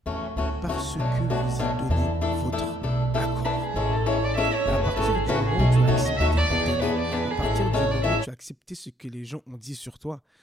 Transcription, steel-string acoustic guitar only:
X:1
M:3/4
L:1/8
Q:"Swing" 1/4=196
K:A
V:1 name="Steel-string acoustic guitar"
[E,A,CF] z [E,A,CF] z [E,A,CF] z | [B,,F,A,DF] z [B,,F,A,DF] z [B,,F,A,DF] z | [E,A,DEA] z [E,A,DEA] z [E,A,DEA] z | [E,A,DEA] z [E,A,DEA] z [E,A,DEA] z |
[E,G,CEA] z [E,G,CEA] z [E,G,CEA] z | [C,E,A,CF] z [C,E,A,CF] z [C,E,A,CF] z | [B,,F,A,^DF] z [B,,F,A,DF] z [B,,F,A,DF] z | [E,B,DG] z [E,B,DG] z [E,B,DG] z |
[E,G,CEA] z [E,G,CEA] z [E,G,CEA] z |]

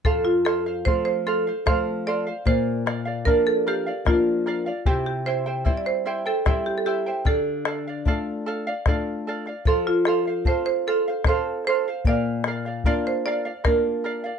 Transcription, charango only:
X:1
M:3/4
L:1/16
Q:1/4=75
K:F
V:1 name="Charango"
[Acf]2 [Acf] [cf] [Acf]2 [Acf] [cf] [Acf]2 [Acf] [cf] | [Bdf]2 [Bdf] [df] [Bdf]2 [Bdf] [df] [Bdf]2 [Bdf] [df] | [EGceg]2 [Eceg] [Ecg] [Eceg]2 [Eceg] [Ecg] [EGceg]2 [Eceg] [Ecg] | [Adf]2 [Adf] [df] [Adf]2 [Adf] [df] [Adf]2 [Adf] [df] |
[Acf]2 [Acf] [cf] [Acf]2 [Acf] [cf] [Acf]2 [Acf] [cf] | [Bdf]2 [Bdf] [df] [Bdf]2 [Bdf] [df] [Bdf]2 [Bdf] [df] |]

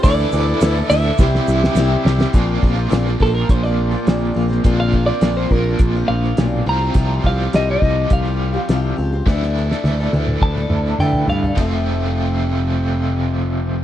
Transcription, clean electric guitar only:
X:1
M:4/4
L:1/16
Q:1/4=104
K:Bblyd
V:1 name="Clean electric guitar"
d6 e8 z2 | z6 A B c d6- d- | d f2 d2 c B2 z2 f4 b2- | b2 f2 _e e3 f8 |
z8 a4 g2 f2 | z16 |]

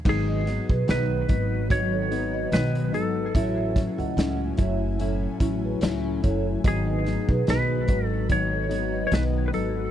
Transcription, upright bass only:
X:1
M:4/4
L:1/16
Q:"Swing 16ths" 1/4=73
K:G#phr
V:1 name="Upright bass" clef=bass
G,,,3 B,,, B,,,2 G,,,6 B,,,2 G,,,2 | A,,,3 C,, C,,2 F,,,4 A,,,2 C,,2 F,,,2 | G,,,3 B,,, B,,,2 G,,,6 B,,,2 G,,,2 |]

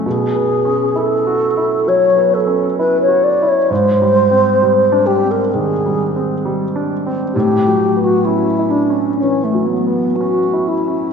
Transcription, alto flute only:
X:1
M:4/4
L:1/16
Q:1/4=66
K:A
V:1 name="Alto flute"
G4 A4 c2 A2 B c d c | ^B6 =G _B ^G4 z4 | =G3 F E2 D2 C A, B,2 F2 E2 |]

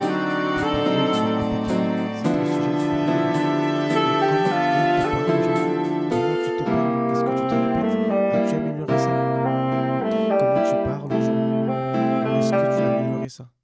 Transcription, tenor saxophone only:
X:1
M:4/4
L:1/8
Q:1/4=108
K:Cmix
V:1 name="Tenor saxophone"
^F2 A3 z3 | z6 A G | F2 A3 z3 | B,2 C2 A, G,2 z |
B,2 C2 A, G,2 z | A,2 C2 A, G,2 z |]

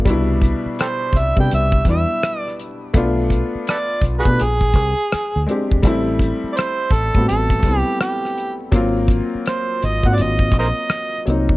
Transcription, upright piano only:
X:1
M:4/4
L:1/16
Q:"Swing 16ths" 1/4=83
K:Clyd
V:1 name="Upright piano"
[B,,G,DE]6 z [G,B,DG]3 [G,B,DE]4- [G,B,DE] z | [A,B,D=F]6 z [A,B,DG] z6 [_A,CDG]2 | [G,A,CE]6 z [G,B,CF]3 [G,B,CE]4- [G,B,CE] z | [_G,_B,C=F]6 z [G,B,C_G]6 z [G,B,C_E]2 |]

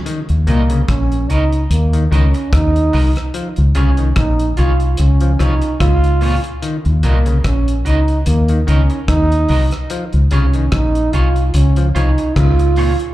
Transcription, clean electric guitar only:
X:1
M:4/4
L:1/8
Q:"Swing 16ths" 1/4=73
K:Ebdor
V:1 name="Clean electric guitar"
z [GBe] z [GBe] z [GBe] z [GBe] | z [FAd] z [FAd] z [FAd] z [FAd] | z [GBe] z [GBe] z [GBe] z [GBe] | z [FAd] z [FAd] z [FAd] z [FAd] |]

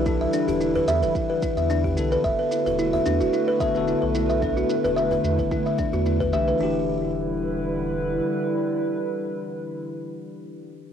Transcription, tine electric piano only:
X:1
M:4/4
L:1/16
Q:"Swing 16ths" 1/4=110
K:Em
V:1 name="Tine electric piano"
[E,DA]12- [E,DA]2 [D,B,A]2- | [D,B,A]8- [D,B,A]2 [D,B,A] [D,B,A]4- [D,B,A] | [D,B,B]12- [D,B,B]2 [E,DG]2 | [E,DG]16- |
[E,DG]16 |]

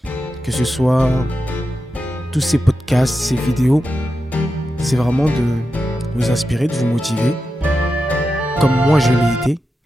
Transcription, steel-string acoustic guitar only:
X:1
M:4/4
L:1/8
Q:"Swing" 1/4=127
K:Dphr
V:1 name="Steel-string acoustic guitar"
[D,F,CDA] z [D,F,CDA] z [D,F,CDA] [CDA] [D,F,CDA] z | [F,CE_A] z [F,CEA] z [D,F,B,DA] [B,DA] [D,F,B,DA] z | [E,G,B,DG] z [E,G,B,DG] z [E,G,B,DG] [B,DG] [E,G,B,DG] z | [=E,G,^C=EA] z [E,G,CEA] z [E,G,CEA] [CEA] [E,G,CEA] z |
[K:Dm] [D,F,CDA] z [D,F,CDA] z [D,F,CDA] [CDA] [D,F,CDA] z |]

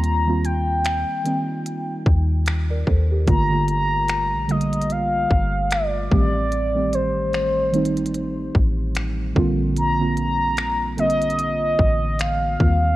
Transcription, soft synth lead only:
X:1
M:4/4
L:1/8
Q:"Swing 16ths" 1/4=74
K:Bb
V:1 name="Soft synth lead"
b g4 z3 | b b2 e f2 d d- | d c4 z3 | b b2 e3 f2 |]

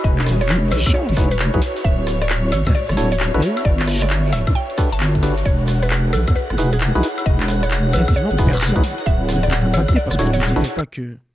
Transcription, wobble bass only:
X:1
M:4/4
L:1/16
Q:"Swing 16ths" 1/4=133
K:E
V:1 name="Wobble bass" clef=bass
E,,,6 B,,, E,, z G,,, E,,,3 B,,, z2 | =D,,,6 A,,, =D,, z F,,, D,,,3 A,,, z2 | =G,,,6 =D,,, =G,, z3 G,,,4- G,,, | E,,,6 B,,, E,, z G,,, E,,,3 B,,, z2 |
E,,,6 B,,, E,, z G,,, E,,,3 B,,, z2 | =D,,,6 A,,, =D,, z F,,, D,,,3 A,,, z2 |]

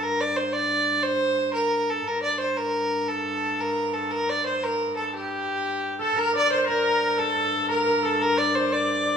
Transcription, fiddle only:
X:1
M:6/8
L:1/8
Q:3/8=118
K:Gm
V:1 name="Fiddle"
B d c d3 | c3 B2 A | B d c B3 | A3 B2 A |
B d c B2 A | G4- G A | B d c B3 | A3 B2 A |
B d c d3 |]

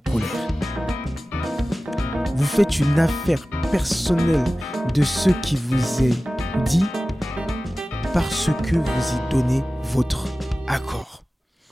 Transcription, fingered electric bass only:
X:1
M:4/4
L:1/16
Q:"Swing 16ths" 1/4=109
K:F
V:1 name="Fingered electric bass" clef=bass
C,, z2 ^D,, B,,,2 z C,, z D,, z C,, z2 B,,, =B,,, | C,, z2 ^D,, D,,2 z C,, z D,, z C,, B,,, z E,,, z | F,,, z2 G,,, F,,,2 z G,,, z A,,, z G,,, z2 F,,, E,,, | F,,, z2 G,,, G,,,2 z F,,, z A,,, z G,,, F,,, z =B,,, z |
C,,16 |]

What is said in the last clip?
colère. Vous faites une affaire personnelle de ce qui vous est dit parce que vous y donnez votre accord.